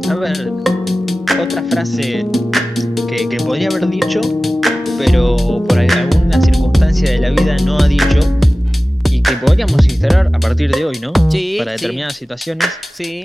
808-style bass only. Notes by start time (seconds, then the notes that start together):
5.07 F1
5.70 F2
6.12 F1
6.33 F2
6.43 F1
6.64 C2
6.75 F#1
7.79 F#1
8.11 F#1
8.32 A#1
8.42 A#1
8.84 C#2
8.95 A#1
9.05 A#1
9.47 A#1
9.68 C#3
9.79 A#1
10.00 A#2
10.10 D#2
11.15 D#3